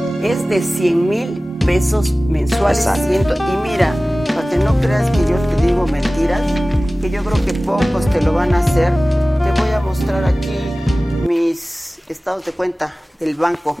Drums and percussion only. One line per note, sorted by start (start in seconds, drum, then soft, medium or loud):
1.61 kick medium
1.61 closed hi-hat medium
2.05 closed hi-hat medium
2.50 finger snap medium
2.50 snare loud
2.50 closed hi-hat medium
2.95 closed hi-hat medium
3.21 kick medium
3.36 closed hi-hat medium
3.81 kick medium
3.81 snare soft
3.81 closed hi-hat medium
4.26 snare loud
4.26 closed hi-hat medium
4.30 finger snap medium
4.68 kick medium
4.68 closed hi-hat medium
5.00 snare soft
5.14 kick medium
5.14 closed hi-hat medium
5.58 kick medium
5.58 closed hi-hat medium
6.03 finger snap medium
6.03 snare loud
6.03 closed hi-hat medium
6.48 closed hi-hat medium
6.74 kick medium
6.89 closed hi-hat medium
7.33 kick medium
7.33 snare soft
7.33 closed hi-hat medium
7.78 snare loud
7.78 closed hi-hat medium
7.83 finger snap medium
8.06 kick medium
8.21 kick medium
8.21 closed hi-hat medium
8.50 kick medium
8.50 snare soft
8.67 kick loud
8.67 closed hi-hat medium
9.11 closed hi-hat medium
9.56 finger snap medium
9.56 snare loud
9.56 closed hi-hat medium
10.01 closed hi-hat medium
10.27 kick medium
10.43 closed hi-hat medium
10.87 kick medium
10.87 snare soft
10.87 closed hi-hat medium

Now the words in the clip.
es de 100 mil pesos mensuales. Ciento- y mira, para que no creas que yo te digo mentiras, que yo creo que pocos te lo van a hacer, te voy a mostrar aquí mis estados de cuenta del banco.